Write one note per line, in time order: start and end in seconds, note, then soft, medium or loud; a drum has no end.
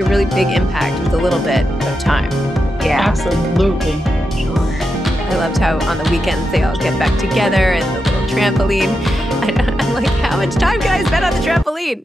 0.00 4.57 F4 medium
0.00 4.57 G5 medium
0.05 0.24 C2 medium
0.05 0.53 G3 medium
0.05 0.53 A#3 medium
0.05 0.25 C4 medium
0.05 0.53 C4 medium
0.05 0.25 D#4 medium
0.05 0.53 D#4 medium
0.05 0.26 F4 medium
0.05 0.54 G4 medium
0.05 0.30 F5 medium
0.05 kick medium
0.31 0.49 C3 loud
0.31 0.55 G5 medium
0.31 open hi-hat medium
0.44 muted clean electric guitar stroke soft
0.55 0.65 C#2 loud
0.55 0.68 F3 medium
0.55 0.68 A#3 medium
0.55 0.68 C#4 medium
0.55 0.68 D#4 medium
0.55 0.68 G#4 loud
0.55 kick loud
0.81 0.94 C#3 medium
0.81 0.94 D#4 loud
0.81 0.94 F4 medium
0.81 0.95 A#4 loud
0.81 open hi-hat medium
0.94 1.04 C#2 soft
0.94 1.28 F3 medium
0.94 1.28 A#3 medium
0.94 1.28 C#4 medium
0.94 1.28 D#4 medium
0.94 1.28 G#4 medium
1.06 1.15 C#2 loud
1.06 muted clean electric guitar stroke soft
1.06 kick medium
1.19 1.37 D#4 medium
1.19 1.38 F4 medium
1.19 1.38 A#4 medium
1.31 1.40 C#3 medium
1.31 1.66 F3 medium
1.31 1.66 G#3 medium
1.31 1.66 A#3 medium
1.31 1.66 C#4 medium
1.31 1.66 D#4 medium
1.31 open hi-hat medium
1.31 cowbell medium
1.45 cowbell medium
1.55 1.65 C#2 loud
1.55 muted clean electric guitar stroke soft
1.55 kick loud
1.69 1.76 F3 medium
1.69 1.76 A#3 medium
1.69 1.76 C#4 medium
1.69 1.76 D#4 medium
1.69 1.76 G#4 medium
1.80 1.94 C#3 medium
1.80 1.94 D#4 loud
1.80 1.94 F4 medium
1.80 1.95 A#4 loud
1.80 open hi-hat loud
1.94 2.04 C#2 soft
2.05 2.23 C#2 medium
2.05 2.53 F3 medium
2.05 2.53 A#3 medium
2.05 2.53 C#4 medium
2.05 2.25 D#4 medium
2.05 2.53 D#4 medium
2.05 2.25 F4 medium
2.05 2.54 G#4 medium
2.05 2.26 C5 medium
2.05 kick medium
2.31 2.49 C#3 medium
2.31 open hi-hat medium
2.43 muted clean electric guitar stroke soft
2.56 2.65 D#2 loud
2.56 2.68 F3 medium
2.56 2.68 A#3 medium
2.56 2.68 C#4 medium
2.56 2.68 D#4 medium
2.56 2.68 G4 loud
2.56 kick loud
2.80 2.94 D#1 medium
2.80 2.94 C#4 loud
2.80 2.94 D#4 medium
2.80 2.95 G4 loud
2.80 open hi-hat loud
2.93 3.04 D#2 soft
2.93 3.28 F3 medium
2.93 3.28 A#3 medium
2.93 3.28 C#4 medium
2.93 3.28 D#4 medium
2.93 3.28 G4 medium
3.05 3.15 D#2 loud
3.05 muted clean electric guitar stroke soft
3.05 kick medium
3.19 3.37 C#4 medium
3.19 3.38 D#4 medium
3.19 3.38 A#4 medium
3.30 3.40 D#1 medium
3.30 3.66 F3 medium
3.30 3.66 A#3 medium
3.30 3.66 C#4 medium
3.30 3.66 D#4 medium
3.30 3.66 G4 medium
3.30 open hi-hat medium
3.30 cowbell medium
3.45 cowbell medium
3.56 3.65 D#2 loud
3.56 muted clean electric guitar stroke soft
3.56 kick loud
3.68 3.76 F3 medium
3.68 3.76 A#3 medium
3.68 3.76 C#4 medium
3.68 3.76 D#4 medium
3.68 3.76 G4 medium
3.80 3.90 D#1 loud
3.80 3.94 C#4 loud
3.80 3.94 D#4 medium
3.80 3.95 G4 loud
3.80 open hi-hat loud
3.94 4.04 D#2 soft
4.05 4.24 D#2 medium
4.05 4.53 F3 medium
4.05 4.53 A#3 medium
4.05 4.25 C#4 medium
4.05 4.53 C#4 medium
4.05 4.53 D#4 medium
4.05 4.25 D#4 medium
4.05 4.53 G4 medium
4.05 4.26 G4 medium
4.05 kick medium
4.31 4.49 D#1 loud
4.31 open hi-hat medium
4.44 muted clean electric guitar stroke soft
4.55 4.65 F2 loud
4.55 4.68 F3 medium
4.55 4.68 G#3 medium
4.55 4.68 C4 medium
4.55 4.68 D#4 medium
4.55 4.68 G4 medium
4.55 11.63 A#4 medium
4.55 11.63 A#5 medium
4.55 kick loud
4.55 crash medium
4.80 4.94 F1 medium
4.80 4.94 D#4 loud
4.80 4.94 F4 loud
4.80 4.95 G#4 loud
4.80 clap soft
4.80 open hi-hat loud
4.94 5.04 F2 soft
4.94 5.28 F3 medium
4.94 5.28 G#3 medium
4.94 5.28 C4 medium
4.94 5.28 D#4 medium
4.94 5.29 G5 medium
5.05 5.15 F2 loud
5.05 muted clean electric guitar stroke soft
5.05 kick loud
5.05 clap loud
5.19 5.37 D#4 medium
5.19 5.38 F4 medium
5.19 5.38 G#4 medium
5.30 5.40 F1 medium
5.30 5.66 F3 medium
5.30 5.66 G#3 medium
5.30 5.66 C4 medium
5.30 5.66 D#4 medium
5.30 5.66 G5 medium
5.30 open hi-hat medium
5.30 cowbell medium
5.44 cowbell medium
5.55 5.65 F2 loud
5.55 muted clean electric guitar stroke soft
5.55 kick loud
5.69 5.76 F3 medium
5.69 5.76 G#3 medium
5.69 5.76 C4 medium
5.69 5.76 D#4 medium
5.69 5.76 G4 medium
5.80 5.94 F1 medium
5.80 5.94 D#4 loud
5.80 5.94 F4 medium
5.80 5.95 G#4 loud
5.80 open hi-hat loud
5.95 6.04 F2 soft
6.05 6.24 F2 medium
6.05 6.53 F3 medium
6.05 6.53 G#3 medium
6.05 6.53 C4 medium
6.05 6.25 D#4 medium
6.05 6.53 D#4 medium
6.05 6.25 F4 medium
6.05 6.26 G#4 medium
6.05 6.54 G5 medium
6.05 kick loud
6.05 clap loud
6.31 6.49 F1 medium
6.31 open hi-hat medium
6.44 muted clean electric guitar stroke soft
6.56 6.65 C2 loud
6.56 6.68 G3 medium
6.56 6.68 A#3 medium
6.56 6.68 C4 medium
6.56 6.68 D#4 medium
6.56 6.68 G4 loud
6.56 kick loud
6.80 6.94 C3 medium
6.80 6.94 C4 loud
6.80 6.94 D#4 medium
6.80 6.95 A#4 loud
6.80 open hi-hat loud
6.94 7.04 C2 soft
6.94 7.28 G3 medium
6.94 7.28 A#3 medium
6.94 7.28 C4 medium
6.94 7.28 D#4 medium
6.94 7.29 G4 medium
7.06 7.15 C2 loud
7.06 muted clean electric guitar stroke soft
7.06 kick loud
7.06 clap loud
7.19 7.37 C4 medium
7.19 7.38 D#4 medium
7.19 7.38 A#4 medium
7.30 7.40 C3 medium
7.30 7.66 G3 medium
7.30 7.66 A#3 medium
7.30 7.66 C4 medium
7.30 7.66 D#4 medium
7.30 7.66 G4 medium
7.30 open hi-hat medium
7.30 cowbell medium
7.45 cowbell medium
7.55 7.65 C2 loud
7.55 muted clean electric guitar stroke soft
7.55 kick loud
7.68 7.76 G3 medium
7.68 7.76 A#3 medium
7.68 7.76 C4 medium
7.68 7.76 D#4 medium
7.68 7.76 G4 medium
7.80 7.94 C3 medium
7.80 7.94 C4 loud
7.80 7.94 D#4 loud
7.80 7.95 F4 loud
7.80 open hi-hat loud
7.95 8.04 C2 soft
8.05 8.24 C2 medium
8.05 8.53 G3 medium
8.05 8.53 A#3 medium
8.05 8.25 C4 medium
8.05 8.53 C4 medium
8.05 8.53 D#4 medium
8.05 8.25 D#4 medium
8.05 8.53 G4 medium
8.05 8.26 A#4 medium
8.05 kick loud
8.05 clap loud
8.31 8.49 C3 loud
8.31 open hi-hat medium
8.43 muted clean electric guitar stroke soft
8.55 8.65 C#2 loud
8.55 8.68 F3 medium
8.55 8.68 A#3 medium
8.55 8.68 C#4 medium
8.55 8.68 D#4 medium
8.55 8.68 G#4 loud
8.55 kick loud
8.80 8.94 C#3 loud
8.80 8.94 D#4 loud
8.80 8.94 F4 medium
8.80 8.95 A#4 loud
8.80 clap soft
8.80 open hi-hat loud
8.93 9.04 C#2 soft
8.93 9.28 F3 medium
8.93 9.28 A#3 medium
8.93 9.28 C#4 medium
8.93 9.28 D#4 medium
8.93 9.28 G#4 medium
9.05 9.15 C#2 loud
9.05 muted clean electric guitar stroke soft
9.05 kick loud
9.05 clap loud
9.18 9.37 D#4 medium
9.18 9.38 F4 medium
9.18 9.38 A#4 medium
9.31 9.40 C#3 medium
9.31 9.66 F3 medium
9.31 9.66 A#3 medium
9.31 9.66 C#4 medium
9.31 9.66 D#4 medium
9.31 9.66 G#4 medium
9.31 open hi-hat medium
9.31 cowbell medium
9.45 cowbell medium
9.56 9.65 C#2 loud
9.56 muted clean electric guitar stroke soft
9.56 kick loud
9.69 9.76 F3 medium
9.69 9.76 A#3 medium
9.69 9.76 C#4 medium
9.69 9.76 D#4 medium
9.69 9.76 G#4 medium
9.80 9.94 C#3 medium
9.80 9.94 D#4 loud
9.80 9.94 F4 loud
9.80 9.95 A#4 loud
9.80 open hi-hat loud
9.94 10.04 C#2 soft
10.05 10.24 C#2 medium
10.05 10.53 F3 medium
10.05 10.53 A#3 medium
10.05 10.53 C#4 medium
10.05 10.25 D#4 medium
10.05 10.53 D#4 medium
10.05 10.25 F4 medium
10.05 10.54 G#4 medium
10.05 10.26 A#4 medium
10.05 kick loud
10.05 clap loud
10.31 10.49 C#3 loud
10.31 open hi-hat medium
10.44 muted clean electric guitar stroke soft
10.56 10.65 D#2 loud
10.56 10.68 F3 medium
10.56 10.68 A#3 medium
10.56 10.68 C#4 medium
10.56 10.69 D#4 medium
10.56 10.69 G4 loud
10.56 kick loud
10.80 10.94 D#1 medium
10.80 10.94 C#4 loud
10.80 10.94 D#4 medium
10.80 10.95 G4 loud
10.80 open hi-hat loud
10.94 11.04 D#2 soft
10.94 11.28 F3 medium
10.94 11.28 A#3 medium
10.94 11.29 C#4 medium
10.94 11.29 D#4 medium
10.94 11.29 G4 medium
11.05 11.15 D#2 loud
11.05 muted clean electric guitar stroke soft
11.05 kick loud
11.05 clap loud
11.19 11.37 C#4 medium
11.19 11.38 D#4 medium
11.19 11.38 G4 medium
11.31 11.40 D#1 medium
11.31 11.63 F3 medium
11.31 11.63 A#3 medium
11.31 11.63 C#4 medium
11.31 11.63 D#4 medium
11.31 11.63 G4 medium
11.31 open hi-hat medium
11.31 cowbell medium
11.44 cowbell medium
11.55 11.63 D#2 loud
11.55 muted clean electric guitar stroke soft
11.55 kick loud